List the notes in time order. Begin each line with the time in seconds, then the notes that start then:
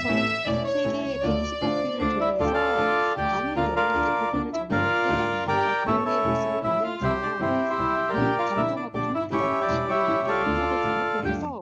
Already playing: E5
0.08 A1 E3 A3 C#4 E4
0.45 E1 E3 A3 C#4 E4 D5
0.66 C#5
0.84 A1 E3 A3 C#4 E4
1.04 C2 C#5
1.23 D2 D3 A3 D4 F4 D5
1.61 A1 D3 A3 D4 F4 C5
2.00 D2 D3 A3 D4 F4 C5 D5
2.20 E4 D5 E5
2.39 D2 D3 A3 D4 F4 A4 D5 F5
2.46 G4 G5
2.53 F4 A4 D5 F5
2.77 A1 D3 A3 D4 F4
3.16 D2 D3 A3 D4 F4 G4 D5 G5
3.36 C2
3.55 D2 D3 A#3 D4 F4 A#4 D5 F5
3.76 D4 F4 A#4 D5
3.94 D2 D3 A#3 D4 F4
4.32 D2 D3 A#3 D4 F4 D5
4.53 E4 E5
4.70 G1 D3 G3 A#3 D4 F4 G4 A#4 D5 F5
5.08 D2 D3 G3 A#3 D4 G4
5.46 G1 D3 G3 A#3 D4 G4 A#4 D5 G5
5.85 A1 E3 A3 C#4 E4 A4 C#5 E5
6.05 C#4 E4 A4 C#5
6.23 E1 E3 A3 C#4 E4
6.62 A1 E3 A3 C#4 E4 E5
6.84 F4 F5
7.00 C2 C3 E3 G3 C4 E4 G4 C5 E5
7.05 E4
7.23 D4 D5
7.39 G1 C3 E3 G3 C4 E4 G4 C5
7.70 E4 G4 C5 E5
7.77 C2 C3 E3 G3 C4 E4
8.09 G4 A#4 D5 G5
8.16 A#1 D3 G3 D4 G4
8.38 F4 F5
8.55 A#1 D3 G3 D4 E4 G4 E5
8.76 D4 D5
8.93 A#1 D3 G3 D4 G4 D5
9.12 G1 E4 E5
9.31 A1 E3 G3 C#4 E4 G4 C#5
9.61 D4 G4 D5
9.69 E1 E3 G3 C#4 E4
9.89 E4 G4 C#5 E5
10.07 A1 E3 G3 C#4 E4
10.27 C2 F4 A4 D5 F5
10.45 D2 D3 A3 D4 F4
10.83 A1 D3 A3 D4 F4
11.22 D2 D3 A3 D4 F4 G4 G5